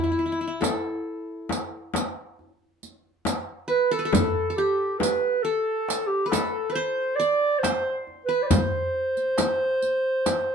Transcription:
0.00 1.06 E4 loud
0.00 0.11 E4 medium
0.00 0.13 G4 medium
0.12 0.18 E4 soft
0.19 0.25 E4 soft
0.26 0.32 E4 soft
0.32 0.40 E4 medium
0.41 0.47 E4 medium
0.47 1.87 E4 medium
0.61 1.78 A4 medium
0.61 riq soft
0.61 darbuka tek medium
0.61 frame drum medium
1.49 riq soft
1.49 darbuka tek medium
1.49 frame drum medium
1.94 riq soft
1.94 darbuka tek medium
1.94 frame drum medium
2.39 darbuka ka soft
2.83 riq soft
2.83 darbuka ka soft
3.25 riq soft
3.25 darbuka tek medium
3.25 frame drum medium
3.68 3.98 B4 medium
3.68 3.94 B4 medium
3.68 darbuka ka soft
3.91 4.05 A4 medium
3.91 4.56 A4 medium
3.99 5.08 B4 medium
4.05 4.50 A4 medium
4.13 riq medium
4.13 frame drum medium
4.13 darbuka dum medium
4.50 5.44 A4 medium
4.56 5.00 G4 medium
4.56 5.84 G4 medium
4.99 5.44 B4 medium
4.99 darbuka tek medium
4.99 frame drum medium
5.03 riq soft
5.42 6.09 A4 loud
5.42 6.32 A4 medium
5.89 riq soft
5.89 darbuka tek medium
6.07 6.28 G4 medium
6.26 6.74 A4 medium
6.26 6.69 B4 medium
6.32 7.50 A4 medium
6.32 riq soft
6.32 darbuka tek medium
6.32 frame drum medium
6.70 6.81 B4 medium
6.70 7.17 C5 loud
6.75 7.63 C5 medium
6.75 darbuka ka soft
7.16 7.61 D5 loud
7.16 8.18 D5 medium
7.20 riq soft
7.20 darbuka ka soft
7.59 8.00 C5 loud
7.63 8.35 C5 medium
7.63 riq soft
7.63 darbuka tek medium
7.63 frame drum medium
8.07 darbuka ka soft
8.25 8.44 B4 medium
8.25 8.57 B4 medium
8.43 8.48 D5 medium
8.47 10.55 C5 loud
8.47 frame drum medium
8.47 darbuka dum medium
8.51 10.55 C5 medium
8.51 riq medium
8.95 darbuka ka soft
9.17 riq soft
9.17 darbuka ka soft
9.38 riq soft
9.38 darbuka tek medium
9.38 frame drum medium
9.82 riq soft
9.82 darbuka ka soft
10.26 riq soft
10.26 darbuka tek medium
10.26 frame drum medium

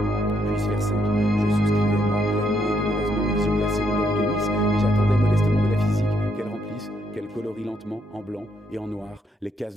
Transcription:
0.00 6.33 G#1 medium
0.00 6.33 G#2 medium
0.00 6.34 G#3 medium
0.00 6.34 G#4 medium
6.34 9.18 G#1 medium
6.34 9.18 G#2 medium
6.34 9.18 G#3 medium
6.34 9.18 G#4 medium

